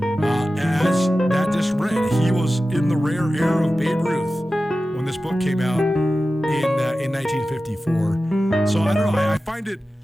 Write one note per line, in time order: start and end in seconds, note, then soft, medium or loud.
0.00 0.83 G#2 medium
0.00 0.81 G#3 medium
0.00 0.83 B3 medium
0.00 0.81 F#4 medium
0.00 0.13 A#4 medium
0.18 0.62 D#3 medium
0.22 0.80 G#4 medium
0.63 0.83 E3 medium
0.80 1.46 F#3 medium
0.80 2.08 C#4 medium
0.80 2.09 E4 soft
0.80 0.84 B4 medium
0.85 1.18 C#5 loud
1.20 1.28 C5 medium
1.31 1.92 C#5 loud
1.47 1.91 G#3 medium
1.91 2.11 A3 medium
1.96 3.41 B4 medium
2.11 3.36 B2 medium
2.11 3.37 G3 soft
2.11 2.78 D#4 soft
2.11 3.37 G4 soft
2.75 3.18 D3 medium
3.19 3.39 D#3 medium
3.40 5.74 E3 medium
3.40 5.30 G#3 medium
3.40 6.66 D#4 medium
3.40 4.70 E4 medium
3.40 3.84 B4 loud
3.86 4.04 B4 medium
4.05 4.48 A#4 medium
4.52 5.33 G#4 medium
4.71 5.76 F#4 medium
5.30 5.74 F#3 medium
5.75 5.95 E3 medium
5.75 7.04 G4 loud
5.95 7.86 D#3 medium
6.44 6.61 A#4 loud
6.63 7.25 C#5 loud
7.25 8.52 A#4 medium
7.87 8.30 E3 medium
8.31 8.51 G3 medium
8.51 9.37 G#2 medium
8.51 9.37 D#4 medium
8.51 9.37 F#4 medium
8.51 8.68 D#5 loud
8.86 8.95 D5 medium
8.96 9.11 D#5 loud
9.14 9.16 B4 medium
9.14 9.33 C#5 loud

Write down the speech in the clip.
uh, as that just read. He was in the rare era of Babe Ruth when this book came out in uh, in 1954. So I don't know. I, I find it